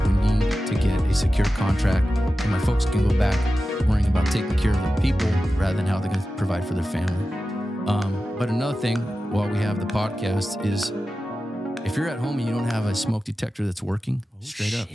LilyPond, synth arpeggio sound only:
\new Staff \with { instrumentName = "Synth arpeggio sound" } { \time 4/4 \key ees \minor \tempo 4 = 128 ges16 des'16 bes16 ees'16 des'16 ges'16 ees'16 r16 ges'16 des''16 r16 ees''16 r16 des'16 r8 | fis16 b16 ais16 dis'16 b16 fis'16 dis'16 r16 fis'16 b'16 r16 dis''16 r16 b16 r8 | ges16 ces'16 aes16 des'16 ces'16 ges'16 des'16 r16 ges'16 ces''16 r16 des''16 r16 ces'16 r8 | ees16 r16 ges16 des'16 bes16 ees'16 des'16 ees''16 ees'16 r16 ees''16 bes''16 ees16 bes16 r16 ces'16 |
aes,16 r16 ges16 ces'16 aes16 ees'16 ces'16 aes'16 ees'16 r16 aes'16 aes''16 aes,16 aes16 r16 ces'16 | bes,16 r16 f16 bes16 aes16 d'16 bes16 bes'16 d'16 r16 bes'16 aes''16 bes,16 aes16 r16 des'16 | bes,16 r16 ges16 des'16 bes16 ees'16 des'16 bes'16 ees'16 r16 bes'16 bes''16 bes,16 bes16 r16 des'16 | }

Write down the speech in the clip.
We need to get a secure contract so my folks can go back worrying about taking care of their people rather than how they're going to provide for their family. Um, but another thing, while we have the podcast, is if you're at home and you don't have a smoke detector that's working, straight up,